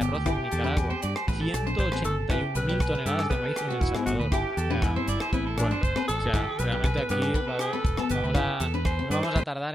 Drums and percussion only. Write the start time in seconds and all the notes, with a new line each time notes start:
0.01 closed hi-hat, maracas
0.15 maracas
0.26 kick, cross-stick, low agogo, maracas
0.52 closed hi-hat, maracas
0.66 maracas
0.77 kick, cross-stick, low agogo, maracas
1.02 closed hi-hat, maracas
1.16 cross-stick, low agogo, maracas
1.28 kick, maracas
1.54 cross-stick, closed hi-hat, low agogo, maracas
1.68 maracas
1.79 kick, maracas
1.92 cross-stick, low agogo
2.05 closed hi-hat, maracas
2.30 kick, cross-stick, low agogo, maracas
2.55 closed hi-hat, maracas
2.80 kick, cross-stick, low agogo, maracas
3.06 closed hi-hat, maracas
3.19 cross-stick, low agogo, maracas
3.31 kick, maracas
3.56 cross-stick, closed hi-hat, low agogo, maracas
3.70 maracas
3.81 kick, maracas
3.95 cross-stick, low agogo
4.06 closed hi-hat, maracas
4.21 maracas
4.32 kick, cross-stick, low agogo, maracas
4.57 closed hi-hat, maracas
4.82 kick, cross-stick, low agogo, maracas
5.08 closed hi-hat, maracas
5.20 cross-stick, low agogo, maracas
5.33 kick, maracas
5.57 cross-stick, closed hi-hat, low agogo, maracas
5.72 maracas
5.83 kick, maracas
5.96 cross-stick, low agogo
6.08 closed hi-hat, maracas
6.22 maracas
6.33 kick, cross-stick, low agogo, maracas
6.59 closed hi-hat, maracas
6.84 kick, cross-stick, low agogo, maracas
7.09 closed hi-hat, maracas
7.22 cross-stick, low agogo, maracas
7.34 kick, maracas
7.59 cross-stick, closed hi-hat, low agogo, maracas
7.74 maracas
7.85 kick, maracas
7.97 cross-stick, low agogo
8.10 closed hi-hat, maracas
8.24 maracas
8.35 kick, cross-stick, low agogo, maracas
8.60 closed hi-hat, maracas
8.74 maracas
8.85 kick, cross-stick, low agogo, maracas
9.11 closed hi-hat, maracas
9.23 cross-stick, low agogo
9.36 kick, maracas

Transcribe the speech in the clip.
arroz en Nicaragua, 181.000 toneladas de maíz en El Salvador. Bueno, o sea, realmente aquí vamos a no vamos a tardar